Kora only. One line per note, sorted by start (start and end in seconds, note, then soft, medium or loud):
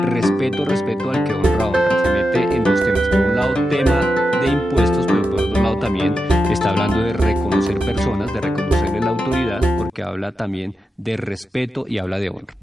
0.00 0.27 F3 medium
0.00 1.29 C4 medium
0.00 1.13 F4 medium
0.00 0.64 A4 medium
0.23 1.48 G2 medium
0.23 1.64 G4 medium
0.53 1.46 G5 medium
0.69 1.18 G3 medium
1.00 1.59 C5 medium
1.14 1.48 D3 medium
1.29 2.40 D5 medium
1.44 2.34 F3 medium
1.60 2.79 C5 medium
1.74 3.06 A4 medium
1.90 3.70 C4 medium
2.05 3.57 F4 medium
2.35 2.69 F3 medium
2.65 3.91 G2 medium
2.65 4.07 G4 medium
2.96 3.89 G5 medium
3.12 3.60 G3 medium
3.42 4.61 C5 medium
3.55 3.91 D3 medium
3.72 4.83 D5 medium
3.86 4.76 F3 medium
4.02 4.32 C4 medium
4.16 5.48 A4 medium
4.33 6.13 C4 medium
4.47 5.98 F4 medium
4.78 5.12 F3 medium
5.08 6.34 G2 medium
5.08 6.50 G4 medium
5.38 6.32 G5 medium
5.55 6.03 G3 medium
5.85 6.46 C5 medium
6.00 6.33 D3 medium
6.16 7.27 D5 medium
6.30 7.21 F3 medium
6.46 7.65 C5 medium
6.61 7.93 A4 medium
6.77 8.57 C4 medium
6.91 8.43 F4 medium
7.22 7.55 F3 medium
7.52 8.76 G2 medium
7.52 8.93 G4 medium
7.81 8.74 G5 medium
7.97 8.46 G3 medium
8.28 9.47 C5 medium
8.43 8.76 D3 medium
8.58 9.69 D5 medium
8.72 9.61 F3 medium
9.02 9.90 A4 medium
9.19 9.90 C4 medium
9.33 9.90 F4 medium
9.63 9.90 F3 medium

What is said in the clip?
respeto, respeto, al que honra, honra. Se mete en dos temas. Por un lado, tema de impuestos, pero por otro lado también está hablando de reconocer personas, de reconocerle la autoridad, porque habla también de respeto y habla de honra.